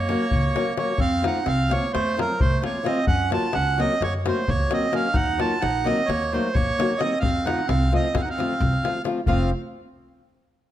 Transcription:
Already playing: F#2 A#3 C#5
0.09 F#3 A#3 C#4 F#4, davul high
0.31 C#2, davul low
0.56 F#3 A#3 C#4 F#4, davul high
0.66 davul high
0.77 F#3 A#3 C#4 F#4 C#5, davul high
0.88 davul high
0.98 F2 C4 F5, davul low
1.22 F3 A3 C4 D#4 F4, davul high
1.27 F#5
1.45 C2 C4 F5, davul high
1.69 F3 A3 A#3 C4 F4 C#5, davul high
1.83 davul high
1.93 F2 A3 C5, davul high
2.07 davul high
2.17 F3 F#3 A3 C4 F4 A#4, davul high
2.40 C2 A3 C5, davul low
2.52 davul high
2.62 F3 A3 A#3 C4 F4 C#5, davul high
2.83 F3 A3 C4 F4 D#5, davul high
3.07 F#2 C#4 F#5, davul low
3.30 F#3 A#3 C#4 F4 F#4 A5, davul high
3.53 C#2 C#4 F#5, davul high
3.78 F#3 A#3 C4 C#4 F#4 D#5, davul high
3.92 davul high
4.00 F#2 A#3 C#5, davul high
4.15 davul high
4.25 F#3 A3 A#3 C#4 F#4 C5, davul high
4.47 C#2 A#3 C#5, davul low
4.60 davul high
4.70 F#3 A#3 C4 C#4 F#4 D#5, davul high
4.92 F#3 A#3 C#4 F#4 F5, davul high
5.13 D#2 D#4 F#5, davul low
5.38 F#3 A#3 D#4 F4 F#4 A5, davul high
5.61 A#1 D#4 F#5, davul high
5.84 F#3 A#3 C4 D#4 F#4 D#5, davul high
5.99 davul high
6.06 D#2 A#3 C#5, davul high
6.23 davul high
6.32 F#3 A3 A#3 D#4 F#4 C5
6.53 A#1 A#3 C#5, davul low
6.67 davul high
6.78 F#3 A#3 D#4 F#4, davul high
6.98 F#3 A#3 C4 D#4 F#4 D#5, davul high
7.20 F2 C4 F5, davul low
7.36 davul high
7.45 F3 A3 C4 D#4 F4 F#5, davul high
7.59 davul high
7.67 C2 C4 F5, davul high
7.82 davul high
7.91 F3 A3 C4 F4 D#5
8.04 davul high
8.14 F2 C4 F5, davul high, davul low
8.22 D#4 F#5
8.29 C4 F5, davul high
8.38 F3 A3 C4 F4, davul high
8.50 davul high
8.60 C2, davul low
8.73 davul high
8.83 F3 A3 C4 F4, davul high
8.95 davul high
9.04 F3 A3 C4 F4, davul high
9.26 F1 F3 A3 C4 F4 F5, davul low

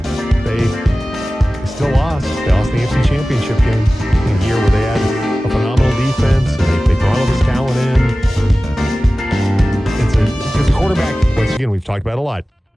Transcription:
Already playing: riser
0.04 D2 A#3 C4 F4 G4 D5, open hi-hat
0.18 A#3 C4 F4 G4, closed hi-hat
0.31 kick, closed hi-hat
0.45 A#3 C4 F4 A4, closed hi-hat
0.58 G1, finger snap, muted clean electric guitar stroke, snare, open hi-hat
0.72 A#3 C4 F4 A4, muted picked electric bass stroke, closed hi-hat
0.86 A#1 A3 C4 D#4 G4 D#5, kick, snare, closed hi-hat
1.00 muted clean electric guitar stroke, closed hi-hat
1.13 C4 G4 A4, finger snap, open hi-hat
1.28 closed hi-hat
1.40 A1 A3 C4 D#4 G4, kick, closed hi-hat
1.54 finger snap, closed hi-hat
1.67 muted clean electric guitar stroke, open hi-hat
1.81 A1 A3 C4 D#4 G4 C5, closed hi-hat
1.95 kick, snare, closed hi-hat
2.10 D#2, closed hi-hat
2.22 D#2 A3 C4 D#4 G4 C5, open hi-hat
2.36 C4 G4 C5, closed hi-hat
2.49 A3 C4 D#4 G4, muted picked electric bass stroke, kick, closed hi-hat
2.64 A1, closed hi-hat
2.76 muted clean electric guitar stroke, snare, open hi-hat
2.90 C2 A3 C4 D#4 G4 A4, closed hi-hat
3.04 A1 D5, kick, snare, closed hi-hat
3.18 muted clean electric guitar stroke, closed hi-hat
3.31 A3 C4 D#4 G4, finger snap, open hi-hat
3.45 closed hi-hat
3.58 A3 C4 D#4 G4 A4, kick, closed hi-hat
3.73 finger snap, closed hi-hat
3.85 muted clean electric guitar stroke, kick, open hi-hat
3.99 A1 A3 C4 D#4 G4 A4, closed hi-hat
4.13 A3 C4 D#4 G4, kick, snare, closed hi-hat
4.27 D#2, closed hi-hat
4.41 D#2 G4, open hi-hat
4.54 A3 C4 D#4 G4 C5, closed hi-hat
4.67 A3 C4 D#4 G4, kick, closed hi-hat
4.82 closed hi-hat
4.95 A2 A3 C4 D#4 G4, finger snap, muted clean electric guitar stroke, snare, open hi-hat
5.08 C4 G4 A4, closed hi-hat
5.22 A3 C4 D#4 G4
5.50 A3 C4 D#4 G4
5.76 G1 A#3 C4 F4 A4 A#4 C5 D5, kick, closed hi-hat, crash, muted conga, high conga
5.92 finger snap, closed hi-hat
6.05 open hi-hat
6.18 G1 A#3 C4 F4 A4, closed hi-hat, muted conga, high conga
6.31 kick, snare, closed hi-hat
6.46 D2, closed hi-hat, muted conga, low conga
6.58 D2 A#3 C4 F4 G4 A4 A#4 C5, open hi-hat, high conga
6.73 closed hi-hat
6.86 muted picked electric bass stroke, kick, closed hi-hat, muted conga
7.00 G1 A#3 C4 F4 A4 A#4 D5 A5, closed hi-hat
7.13 snare, open hi-hat, muted conga, high conga
7.28 A#1, closed hi-hat
7.40 G1 A#3 C4 F4 A4 A#4 D5 A5, kick, snare, closed hi-hat
7.54 closed hi-hat, muted conga, high conga
7.67 A4, finger snap, muted clean electric guitar stroke, open hi-hat
7.82 closed hi-hat, muted conga
7.94 A#3 C4 F4 A4 A#4 C5, kick, closed hi-hat, high conga
8.09 finger snap, closed hi-hat
8.23 kick, open hi-hat, muted conga
8.36 G1 A#3 C4 F4 A4, closed hi-hat, high conga
8.50 kick, snare, closed hi-hat, muted conga
8.64 D2, closed hi-hat, low conga
8.76 D2 A#3 C4 F4 G4 A4 A#4 C5, open hi-hat, high conga
8.91 closed hi-hat, muted conga
9.04 kick, closed hi-hat
9.17 A#3 C4 F4 A4 A#4 C5 A5, closed hi-hat, muted conga
9.31 G2 A5, finger snap, snare, open hi-hat, high conga
9.46 closed hi-hat
9.58 A3 C4 D#4 F4 G4 A4 A#4 C5 G5, kick, snare, closed hi-hat, muted conga
9.73 closed hi-hat, high conga
9.85 A1 D#4 G4 A4 C5 D#5, finger snap, open hi-hat, muted conga
10.00 A1, closed hi-hat
10.13 A1 A3 C4 D#4 G4 D5, kick, closed hi-hat, high conga
10.27 finger snap, closed hi-hat, muted conga
10.41 open hi-hat
10.54 A1 A3 C4 D#4 G4, closed hi-hat, muted conga, high conga
10.68 kick, snare, closed hi-hat
10.82 D#2, closed hi-hat, low conga
10.95 D#2 A3 C4 D#4 G4 A4 C5 D#5, open hi-hat, muted conga, high conga
11.08 closed hi-hat
11.22 muted picked electric bass stroke, kick, closed hi-hat, muted conga
11.36 A1 A3 C4 D#4 G4 A4 C5, closed hi-hat
11.50 snare, open hi-hat, high conga

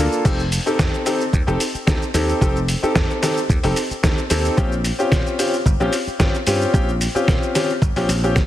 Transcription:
Already playing: A#3 D4
0.00 F4 A4
0.12 cabasa
0.25 F1 C4 D#4 G4 A4, kick, crash, cabasa
0.39 cabasa
0.52 open hi-hat, cabasa
0.66 C4 D#4 G4 A4, cabasa
0.79 F2, kick, snare, cabasa
0.94 cabasa
1.06 C4 D#4 G4 A4, open hi-hat, cabasa
1.21 cabasa
1.33 D#2, kick, cabasa
1.47 F1 C4 D#4 G4 A4, cabasa
1.60 open hi-hat, cabasa
1.75 muted slap bass stroke, cabasa
1.87 D2 C4 D#4 G4 A4, kick, snare, cabasa
2.02 cabasa
2.14 D#2 C4 D#4 G4 A4, open hi-hat, cabasa
2.29 cabasa
2.41 F1 C4 D#4 G4 A4, kick, cabasa
2.56 cabasa
2.68 open hi-hat, cabasa
2.83 C4 D#4 G4 A4, muted slap bass stroke, cabasa
2.95 F2, kick, snare, cabasa
3.10 cabasa
3.22 C4 D#4 G4 A4, snare, open hi-hat, cabasa
3.37 cabasa
3.49 D#2, kick, cabasa
3.63 F1 C4 D#4 G4 A4, open hi-hat, cabasa
3.76 open hi-hat, cabasa
3.91 muted slap bass stroke, cabasa
4.03 D2 C4 D#4 G4 A4, kick, snare, cabasa
4.18 cabasa
4.30 D#2 C4 D#4 G4 A4, open hi-hat, cabasa
4.45 cabasa
4.57 A#1 C4 C#4 F4 G4, kick, cabasa
4.72 cabasa
4.84 open hi-hat, cabasa
4.99 C4 C#4 F4 G4, cabasa
5.12 A#2, kick, snare, cabasa
5.26 cabasa
5.39 C4 C#4 F4 G4, open hi-hat, cabasa
5.53 cabasa
5.66 G1, kick, cabasa
5.80 A#1 C4 C#4 F4 G4, cabasa
5.93 open hi-hat, cabasa
6.07 muted slap bass stroke, cabasa
6.19 G2 C4 C#4 F4 G4, kick, snare, cabasa
6.34 cabasa
6.47 G2 C4 C#4 F4 G4, open hi-hat, cabasa
6.61 cabasa
6.73 A#1 C4 C#4 F4 G4, kick, cabasa
6.88 cabasa
7.01 open hi-hat, cabasa
7.15 C4 C#4 F4 G4, muted slap bass stroke, cabasa
7.28 A#2, kick, snare, cabasa
7.43 cabasa
7.55 C4 C#4 F4 G4, snare, open hi-hat, cabasa
7.70 cabasa
7.82 G1, kick, cabasa
7.96 A#1 C4 C#4 F4 G4, open hi-hat, cabasa
8.08 A#1, open hi-hat, cabasa
8.24 C4 C#4 F4 G4, cabasa
8.36 kick, snare, cabasa

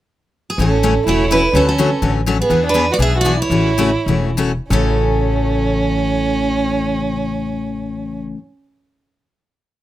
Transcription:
0.50 G#4
0.58 A1 C#3 E3 A3 C#4 F#4 A4
0.83 C#3 E3 A3 C#4 F#4
1.07 E1 C#3 E3 A3 C#4 E4 F#4 C#5
1.30 C#3 E3 A3 C#4 E4 F#4 B4
1.53 D2 D3 F#3 A3 C#4 F#4 A4
1.68 C#4 A4
1.78 D3 F#3 A3 C#4 F#4
2.02 A1 D3 F#3 A3 C#4 F#4
2.26 D3 F#3 A3 C#4 F#4
2.39 B3 G#4
2.50 E2 E3 B3 D4 G#4
2.66 D4 B4
2.74 E3 B3 D4 G#4
2.92 F#4 D5
2.98 B1 E3 B3 D4 G#4 E5
3.18 F#4 D5
3.25 E3 B3 D4 G#4
3.40 E4 C#5
3.50 A1 C#3 E3 A3 C#4 F#4
3.78 C#3 E3 A3 C#4 F#4
4.06 E1 C#3 E3 A3 C#4 F#4
4.37 C#3 E3 A3 C#4 F#4
4.70 A1 A2 C#3 E3 A3 C#4 F#4 A4

